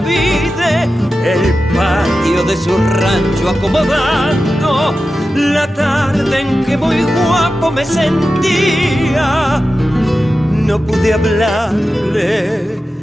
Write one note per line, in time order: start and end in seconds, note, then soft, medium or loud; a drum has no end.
0.00 1.01 A4 medium
0.16 0.44 G1 medium
0.16 1.41 G4 medium
0.16 riq medium
0.16 darbuka dum medium
0.48 riq medium
0.48 darbuka tek medium
0.80 darbuka ka soft
1.11 2.28 A4 medium
1.11 riq soft
1.11 darbuka tek medium
1.44 2.56 D2 medium
1.44 1.99 B4 medium
1.44 riq medium
1.44 darbuka dum medium
1.75 2.73 D5 medium
2.00 2.11 B4 medium
2.05 2.43 C5 loud
2.05 riq medium
2.05 darbuka tek medium
2.37 3.00 B4 medium
2.68 3.00 D2 medium
2.68 3.67 A4 medium
3.01 4.16 G1 medium
3.01 3.09 B4 medium
3.05 riq medium
3.05 darbuka dum loud
3.09 3.16 B4 medium
3.16 3.24 B4 medium
3.24 3.32 B4 medium
3.32 3.38 B4 medium
3.37 3.46 B4 medium
3.37 riq medium
3.37 darbuka tek medium
3.46 3.55 B4 medium
3.55 4.65 B4 medium
3.67 3.74 A4 medium
3.67 riq soft
3.67 darbuka ka soft
3.74 3.83 A4 medium
3.83 3.89 A4 medium
3.90 3.97 A4 medium
3.97 4.04 A4 medium
3.97 riq soft
3.97 darbuka tek medium
4.04 4.11 A4 medium
4.12 4.19 A4 medium
4.20 5.37 A4 medium
4.31 5.45 B1 medium
4.31 4.37 G4 medium
4.31 riq medium
4.31 darbuka dum medium
4.38 4.45 G4 soft
4.46 4.52 G4 medium
4.53 4.59 G4 soft
4.60 4.67 G4 soft
4.68 4.74 G4 soft
4.75 4.83 G4 soft
4.83 4.91 G4 soft
4.91 4.98 G4 soft
4.97 5.07 G4 soft
4.97 riq soft
4.97 darbuka tek medium
5.07 5.13 G4 soft
5.13 5.21 G4 soft
5.22 5.29 G4 medium
5.29 5.36 G4 soft
5.36 5.42 G4 soft
5.42 6.26 G4 medium
5.92 7.05 G1 medium
5.92 11.58 G2 medium
5.92 darbuka dum medium
6.25 7.38 G4 medium
6.25 darbuka tek medium
6.58 darbuka ka soft
6.91 8.08 A4 medium
7.08 8.17 B4 medium
7.22 8.34 E1 medium
7.22 darbuka dum medium
7.39 8.28 G4 medium
7.87 9.28 E4 medium
7.87 darbuka tek medium
8.18 8.60 F#4 medium
8.18 darbuka ka soft
8.55 8.66 G4 medium
8.60 8.74 F#4 medium
8.68 9.97 G4 medium
8.83 9.39 D2 medium
8.83 darbuka dum loud
9.16 darbuka tek medium
9.47 10.03 G1 medium
9.47 darbuka ka soft
9.80 darbuka tek medium
10.11 11.24 D2 loud
10.11 darbuka dum medium
10.77 darbuka tek medium
10.93 11.58 A4 medium
11.09 darbuka ka soft
11.24 11.54 B4 medium
11.48 11.58 C5 medium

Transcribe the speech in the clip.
vida, el patio de su rancho acomodando, la tarde en que muy guapo me sentía. No pude hablarle